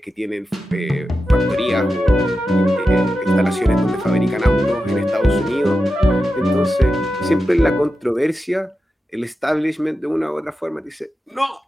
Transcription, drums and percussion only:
0.52 snare medium
0.71 high tom medium
0.90 mid tom medium
1.10 floor tom medium
1.30 kick medium
1.39 snare soft
1.49 snare soft
1.68 snare soft
1.89 snare soft
2.08 kick medium
2.18 snare soft
2.27 snare soft
2.47 snare soft
2.66 snare soft
2.87 kick medium
2.96 snare soft
3.06 snare soft
3.26 snare soft
3.44 snare soft
3.66 kick medium
3.76 snare soft
3.87 snare soft
3.98 snare soft
4.06 snare soft
4.26 snare soft
4.38 snare soft
4.46 kick medium
4.57 snare soft
4.67 snare soft
4.87 snare soft
5.06 snare soft
5.25 kick medium
5.36 snare soft
5.45 snare soft
5.65 snare soft
5.85 snare soft
6.03 kick medium
6.23 snare soft
6.44 snare soft
6.63 snare soft
6.82 kick medium
6.92 snare soft
7.02 snare soft
7.13 snare soft
7.21 snare soft
7.39 snare soft
7.49 snare soft
7.58 kick medium

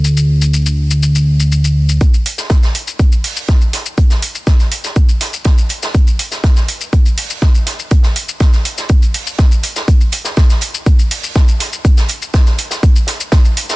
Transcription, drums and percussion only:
0.04 shaker medium
0.17 shaker medium
0.42 shaker medium
0.54 shaker medium
0.66 shaker medium
0.91 shaker medium
1.03 shaker medium
1.15 shaker medium
1.40 shaker medium
1.52 shaker medium
1.65 shaker medium
1.89 shaker medium
2.01 kick loud
2.01 closed hi-hat medium
2.01 shaker medium
2.14 shaker medium
2.26 closed hi-hat medium
2.26 open hi-hat loud
2.38 snare soft
2.38 shaker medium
2.50 kick loud
2.50 snare loud
2.50 closed hi-hat medium
2.50 shaker medium
2.63 snare medium
2.63 shaker medium
2.75 closed hi-hat medium
2.75 open hi-hat medium
2.88 shaker medium
2.99 kick loud
2.99 closed hi-hat medium
2.99 shaker medium
3.12 shaker medium
3.24 open hi-hat loud
3.24 open hi-hat medium
3.37 shaker medium
3.48 kick loud
3.48 snare loud
3.48 closed hi-hat medium
3.48 shaker medium
3.61 shaker medium
3.73 snare soft
3.73 closed hi-hat medium
3.73 open hi-hat medium
3.86 shaker medium
3.98 kick loud
3.98 closed hi-hat medium
3.98 shaker medium
4.10 snare soft
4.10 shaker medium
4.22 closed hi-hat medium
4.22 open hi-hat loud
4.35 shaker medium
4.47 kick loud
4.47 snare loud
4.47 closed hi-hat medium
4.47 shaker medium
4.60 snare soft
4.60 shaker medium
4.72 closed hi-hat medium
4.72 open hi-hat medium
4.84 snare soft
4.84 shaker medium
4.96 kick loud
4.96 closed hi-hat medium
4.96 shaker medium
5.09 shaker medium
5.21 snare soft
5.21 closed hi-hat medium
5.21 open hi-hat loud
5.33 closed hi-hat soft
5.33 shaker medium
5.45 kick loud
5.45 snare loud
5.45 closed hi-hat medium
5.45 shaker medium
5.58 shaker medium
5.69 closed hi-hat medium
5.69 open hi-hat medium
5.83 snare medium
5.83 shaker medium
5.95 kick loud
5.95 closed hi-hat medium
5.95 shaker medium
6.07 shaker medium
6.19 closed hi-hat medium
6.19 open hi-hat loud
6.32 snare soft
6.32 shaker medium
6.44 kick loud
6.44 snare loud
6.44 closed hi-hat medium
6.44 shaker medium
6.56 snare soft
6.56 shaker medium
6.68 closed hi-hat medium
6.68 open hi-hat loud
6.81 shaker medium
6.93 kick loud
6.93 closed hi-hat medium
6.93 shaker medium
7.06 shaker medium
7.17 open hi-hat medium
7.17 open hi-hat loud
7.30 shaker medium
7.42 kick loud
7.42 snare loud
7.42 shaker medium
7.55 shaker medium
7.66 snare soft
7.66 closed hi-hat medium
7.66 open hi-hat loud
7.79 shaker medium
7.91 kick loud
7.91 closed hi-hat medium
7.91 shaker medium
8.03 snare medium
8.03 shaker medium
8.16 closed hi-hat medium
8.16 open hi-hat loud
8.29 shaker medium
8.40 kick loud
8.40 snare loud
8.40 closed hi-hat medium
8.40 shaker medium
8.53 snare soft
8.53 shaker medium
8.65 closed hi-hat medium
8.65 open hi-hat medium
8.78 snare soft
8.78 shaker medium
8.89 kick loud
8.89 closed hi-hat medium
8.89 shaker medium
9.02 shaker medium
9.14 open hi-hat loud
9.14 open hi-hat medium
9.27 shaker medium
9.38 kick loud
9.38 snare loud
9.38 shaker medium
9.52 shaker medium
9.63 closed hi-hat medium
9.63 open hi-hat loud
9.76 snare medium
9.76 shaker medium
9.88 kick loud
9.88 closed hi-hat medium
9.88 shaker medium
10.01 shaker medium
10.12 closed hi-hat medium
10.12 open hi-hat loud
10.24 snare soft
10.24 shaker medium
10.37 kick loud
10.37 snare loud
10.37 closed hi-hat medium
10.37 shaker medium
10.50 snare soft
10.50 shaker medium
10.61 closed hi-hat medium
10.61 open hi-hat medium
10.74 shaker medium
10.86 kick loud
10.86 closed hi-hat medium
10.86 shaker medium
10.99 shaker medium
11.11 open hi-hat loud
11.11 open hi-hat medium
11.24 shaker medium
11.35 kick loud
11.35 snare loud
11.35 closed hi-hat medium
11.35 shaker medium
11.48 shaker medium
11.60 snare soft
11.60 closed hi-hat medium
11.60 open hi-hat medium
11.73 shaker medium
11.85 kick loud
11.85 closed hi-hat medium
11.85 shaker medium
11.97 snare medium
11.97 shaker medium
12.09 closed hi-hat medium
12.09 open hi-hat loud
12.22 shaker medium
12.34 kick loud
12.34 snare loud
12.34 closed hi-hat medium
12.34 shaker medium
12.46 snare soft
12.46 shaker medium
12.58 closed hi-hat medium
12.58 open hi-hat medium
12.71 snare soft
12.71 shaker medium
12.83 kick loud
12.83 closed hi-hat medium
12.83 shaker medium
12.96 shaker medium
13.07 snare soft
13.07 closed hi-hat medium
13.07 open hi-hat loud
13.20 closed hi-hat soft
13.20 shaker medium
13.32 kick loud
13.32 snare loud
13.32 closed hi-hat medium
13.32 shaker medium
13.45 shaker medium
13.57 closed hi-hat medium
13.57 open hi-hat medium
13.70 snare medium
13.70 shaker medium

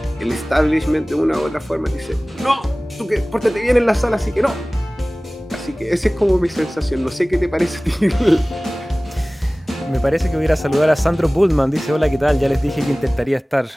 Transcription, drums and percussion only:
0.04 kick medium
0.04 closed hi-hat medium
0.04 tambourine medium
0.18 snare soft
0.30 snare loud
0.30 clap medium
0.30 closed hi-hat medium
0.30 tambourine medium
0.55 kick loud
0.55 closed hi-hat medium
0.55 tambourine medium
0.82 kick medium
0.82 closed hi-hat medium
0.82 tambourine soft
1.08 closed hi-hat medium
1.08 tambourine medium
1.34 snare loud
1.34 clap medium
1.34 closed hi-hat medium
1.34 tambourine medium
1.60 closed hi-hat medium
1.86 kick loud
1.86 closed hi-hat medium
1.86 tambourine medium
2.01 snare soft
2.12 kick medium
2.12 closed hi-hat medium
2.12 tambourine medium
2.26 snare soft
2.39 snare loud
2.39 clap medium
2.39 closed hi-hat medium
2.39 tambourine medium
2.63 kick loud
2.63 closed hi-hat medium
2.63 tambourine medium
2.90 closed hi-hat medium
2.90 tambourine soft
3.16 kick medium
3.16 closed hi-hat medium
3.16 tambourine medium
3.42 snare loud
3.42 clap medium
3.42 closed hi-hat medium
3.42 tambourine medium
3.69 kick medium
3.69 closed hi-hat medium
3.69 tambourine soft
3.95 kick loud
3.95 closed hi-hat medium
3.95 tambourine medium
4.21 kick loud
4.21 closed hi-hat medium
4.21 tambourine medium
4.35 snare soft
4.47 snare loud
4.47 clap medium
4.47 closed hi-hat medium
4.47 tambourine medium
4.73 kick loud
4.73 closed hi-hat medium
4.73 tambourine medium
4.99 kick medium
4.99 closed hi-hat medium
5.24 closed hi-hat medium
5.24 tambourine medium
5.50 snare medium
5.50 clap medium
5.50 closed hi-hat medium
5.50 tambourine medium
5.78 open hi-hat soft
6.03 kick loud
6.03 closed hi-hat medium
6.03 tambourine medium
6.17 snare soft
6.29 kick medium
6.29 closed hi-hat medium
6.29 tambourine medium
6.44 snare soft
6.55 snare loud
6.55 clap loud
6.55 closed hi-hat medium
6.55 tambourine medium
6.81 kick loud
6.81 closed hi-hat medium
6.81 tambourine medium
6.95 snare soft
7.07 closed hi-hat medium
7.33 kick medium
7.33 closed hi-hat medium
7.33 tambourine medium
7.59 snare loud
7.59 clap medium
7.59 closed hi-hat medium
7.59 tambourine medium
7.86 kick medium
7.86 closed hi-hat medium
7.86 tambourine soft
8.12 kick loud
8.12 crash loud
8.12 tambourine medium
8.26 snare soft
8.38 kick medium
8.38 closed hi-hat medium
8.38 tambourine medium
8.52 snare soft
8.65 snare loud
8.65 clap loud
8.65 closed hi-hat medium
8.65 tambourine medium
8.90 kick loud
8.90 closed hi-hat medium
8.90 tambourine medium
9.04 snare soft
9.16 kick medium
9.16 closed hi-hat loud
9.42 kick medium
9.42 closed hi-hat medium
9.42 tambourine medium
9.67 snare loud
9.67 clap medium
9.67 closed hi-hat medium
9.67 tambourine medium
9.94 kick medium
9.94 closed hi-hat medium
9.94 tambourine soft
10.21 kick loud
10.21 closed hi-hat medium
10.21 tambourine medium
10.46 kick loud
10.46 closed hi-hat medium
10.46 tambourine medium
10.72 snare loud
10.72 clap loud
10.72 closed hi-hat medium
10.72 tambourine loud
10.98 kick loud
10.98 closed hi-hat medium
10.98 tambourine medium
11.12 snare soft
11.25 kick medium
11.25 closed hi-hat loud
11.25 tambourine soft
11.50 kick medium
11.50 closed hi-hat medium
11.50 tambourine medium
11.75 snare loud
11.75 clap medium
11.75 closed hi-hat medium
11.75 tambourine medium
12.03 kick medium
12.03 closed hi-hat medium
12.03 tambourine soft
12.28 kick loud
12.28 closed hi-hat loud
12.28 tambourine medium
12.43 snare soft
12.55 kick loud
12.55 closed hi-hat medium
12.55 tambourine medium
12.68 snare soft
12.81 snare loud
12.81 clap loud
12.81 closed hi-hat medium
12.81 tambourine loud
13.06 kick loud
13.06 closed hi-hat medium
13.06 tambourine medium

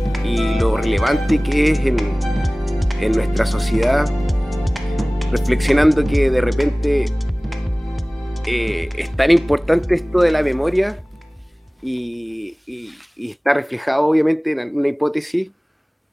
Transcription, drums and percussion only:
0.06 low bongo soft
0.15 finger snap loud
0.15 closed hi-hat medium
0.37 cabasa medium
0.60 kick loud
0.60 closed hi-hat medium
0.83 cabasa medium
0.97 kick loud
0.97 closed hi-hat medium
1.06 finger snap loud
1.06 closed hi-hat medium
1.29 closed hi-hat soft
1.29 low bongo medium
1.29 cabasa medium
1.52 finger snap medium
1.52 closed hi-hat medium
1.66 closed hi-hat medium
1.75 cabasa medium
1.98 finger snap loud
1.98 closed hi-hat medium
2.21 cabasa medium
2.36 low bongo soft
2.44 kick loud
2.44 closed hi-hat medium
2.68 cabasa medium
2.82 kick loud
2.82 closed hi-hat medium
2.91 finger snap loud
2.91 closed hi-hat medium
3.13 closed hi-hat soft
3.13 cabasa medium
3.37 closed hi-hat medium
3.51 closed hi-hat medium
3.59 cabasa medium
3.74 low bongo soft
3.83 finger snap loud
3.83 closed hi-hat medium
4.06 cabasa medium
4.29 kick loud
4.29 closed hi-hat medium
4.52 cabasa medium
4.67 kick loud
4.67 closed hi-hat medium
4.76 finger snap loud
4.76 closed hi-hat medium
4.99 closed hi-hat soft
4.99 low bongo medium
4.99 cabasa medium
5.21 finger snap medium
5.21 closed hi-hat medium
5.36 closed hi-hat medium
5.45 cabasa medium
5.68 finger snap loud
5.68 closed hi-hat medium
5.82 kick medium
5.91 closed hi-hat soft
5.91 cabasa medium
6.06 low bongo soft
6.14 kick loud
6.14 closed hi-hat medium
6.52 closed hi-hat medium
6.60 finger snap loud
6.60 closed hi-hat medium
6.83 closed hi-hat soft
7.07 closed hi-hat medium
7.21 closed hi-hat medium
7.29 kick loud
7.44 low bongo soft
7.52 finger snap loud
7.52 closed hi-hat medium
7.67 kick loud
7.98 kick loud
7.98 closed hi-hat medium
8.36 closed hi-hat medium
8.44 finger snap loud
8.44 closed hi-hat medium
8.68 closed hi-hat soft
8.68 low bongo medium
8.82 kick medium
8.91 finger snap medium
8.91 closed hi-hat medium
9.05 closed hi-hat medium
9.14 kick loud
9.37 finger snap loud
9.37 closed hi-hat medium
9.51 kick loud
9.75 low bongo soft
9.83 kick loud
9.83 closed hi-hat medium
10.21 closed hi-hat medium
10.29 finger snap loud
10.29 closed hi-hat medium
10.52 closed hi-hat soft
10.75 closed hi-hat medium
10.90 closed hi-hat medium
10.98 kick loud
11.13 low bongo soft
11.21 finger snap loud
11.21 closed hi-hat medium
11.36 kick loud
11.68 kick loud
11.68 closed hi-hat medium
12.05 closed hi-hat soft
12.13 finger snap loud
12.13 closed hi-hat medium
12.37 closed hi-hat soft
12.37 low bongo medium
12.51 kick medium
12.60 finger snap medium
12.60 closed hi-hat medium
12.74 closed hi-hat medium
12.83 kick loud
13.06 finger snap loud
13.06 closed hi-hat soft
13.21 kick loud
13.43 low bongo soft

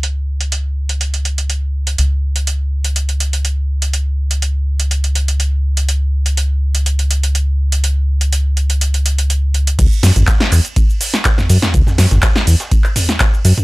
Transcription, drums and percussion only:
0.03 closed hi-hat medium
0.41 closed hi-hat soft
0.52 closed hi-hat medium
0.89 closed hi-hat soft
1.01 closed hi-hat medium
1.14 closed hi-hat soft
1.25 closed hi-hat medium
1.38 closed hi-hat soft
1.50 closed hi-hat medium
1.87 closed hi-hat soft
1.98 closed hi-hat medium
2.36 closed hi-hat soft
2.47 closed hi-hat medium
2.84 closed hi-hat soft
2.96 closed hi-hat medium
3.09 closed hi-hat soft
3.20 closed hi-hat medium
3.33 closed hi-hat soft
3.45 closed hi-hat medium
3.82 closed hi-hat soft
3.93 closed hi-hat medium
4.31 closed hi-hat soft
4.42 closed hi-hat medium
4.80 closed hi-hat soft
4.91 closed hi-hat medium
5.04 closed hi-hat soft
5.15 closed hi-hat medium
5.28 closed hi-hat soft
5.40 closed hi-hat medium
5.77 closed hi-hat soft
5.89 closed hi-hat medium
6.26 closed hi-hat soft
6.37 closed hi-hat medium
6.75 closed hi-hat soft
6.86 closed hi-hat medium
6.99 closed hi-hat soft
7.11 closed hi-hat medium
7.23 closed hi-hat medium
7.35 closed hi-hat medium
7.72 closed hi-hat medium
7.84 closed hi-hat medium
8.21 closed hi-hat soft
8.33 closed hi-hat medium
8.57 closed hi-hat soft
8.70 closed hi-hat medium
8.81 closed hi-hat medium
8.94 closed hi-hat soft
9.06 closed hi-hat medium
9.18 closed hi-hat medium
9.30 closed hi-hat medium
9.54 closed hi-hat soft
9.67 closed hi-hat medium
9.79 kick loud
9.79 closed hi-hat loud
9.79 closed hi-hat medium
9.79 ride medium
9.79 crash loud
9.79 shaker soft
9.92 shaker soft
10.03 snare medium
10.03 closed hi-hat medium
10.03 open hi-hat loud
10.03 ride medium
10.03 shaker medium
10.16 closed hi-hat medium
10.16 mid tom medium
10.16 shaker soft
10.27 kick loud
10.27 snare loud
10.27 clap loud
10.27 closed hi-hat medium
10.27 ride medium
10.27 shaker soft
10.40 snare medium
10.40 closed hi-hat soft
10.40 shaker soft
10.52 clap soft
10.52 closed hi-hat medium
10.52 open hi-hat medium
10.52 ride medium
10.52 shaker medium
10.65 closed hi-hat medium
10.65 shaker soft
10.76 kick loud
10.76 closed hi-hat medium
10.76 ride medium
10.76 shaker soft
10.90 shaker soft
11.01 closed hi-hat medium
11.01 open hi-hat loud
11.01 ride medium
11.01 shaker medium
11.14 snare medium
11.14 closed hi-hat medium
11.14 shaker soft
11.25 kick loud
11.25 snare loud
11.25 clap loud
11.25 closed hi-hat loud
11.25 closed hi-hat medium
11.25 ride medium
11.25 shaker soft
11.38 snare soft
11.38 mid tom medium
11.38 shaker soft
11.50 closed hi-hat medium
11.50 open hi-hat loud
11.50 ride medium
11.50 shaker medium
11.62 snare medium
11.62 closed hi-hat medium
11.62 mid tom medium
11.62 shaker soft
11.74 kick loud
11.74 closed hi-hat medium
11.74 ride medium
11.74 shaker soft
11.87 snare soft
11.87 mid tom medium
11.87 shaker soft
11.98 snare medium
11.98 closed hi-hat medium
11.98 open hi-hat loud
11.98 ride medium
11.98 shaker medium
12.11 snare soft
12.11 closed hi-hat medium
12.11 mid tom medium
12.11 shaker soft
12.22 kick loud
12.22 snare loud
12.22 clap loud
12.22 closed hi-hat medium
12.22 open hi-hat medium
12.22 ride medium
12.22 shaker soft
12.36 snare medium
12.36 shaker soft
12.47 closed hi-hat medium
12.47 open hi-hat medium
12.47 ride medium
12.47 shaker medium
12.60 snare medium
12.60 closed hi-hat medium
12.60 shaker soft
12.71 kick loud
12.71 closed hi-hat medium
12.71 ride medium
12.71 shaker soft
12.84 clap soft
12.84 shaker soft
12.96 closed hi-hat medium
12.96 mid tom loud
12.96 open hi-hat loud
12.96 ride medium
12.96 shaker medium
13.09 snare medium
13.09 closed hi-hat medium
13.09 shaker soft
13.20 kick loud
13.20 snare loud
13.20 clap loud
13.20 closed hi-hat medium
13.20 ride medium
13.20 shaker soft
13.34 shaker soft
13.45 closed hi-hat medium
13.45 open hi-hat loud
13.45 ride medium
13.45 shaker medium
13.58 closed hi-hat soft
13.58 closed hi-hat medium
13.58 mid tom loud
13.58 shaker soft

